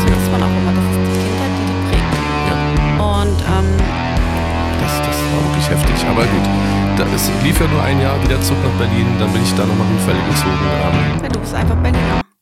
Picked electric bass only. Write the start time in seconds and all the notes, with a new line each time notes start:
Already playing: F#1
1.93 E1
2.12 D2
2.76 D2
2.95 E1
3.46 E1
3.79 E1
4.17 E1
4.83 D2
5.83 E1
6.23 G1
7.55 F#1
10.11 E1
10.30 D2
10.93 D2
11.12 E1
11.63 E1
11.94 E1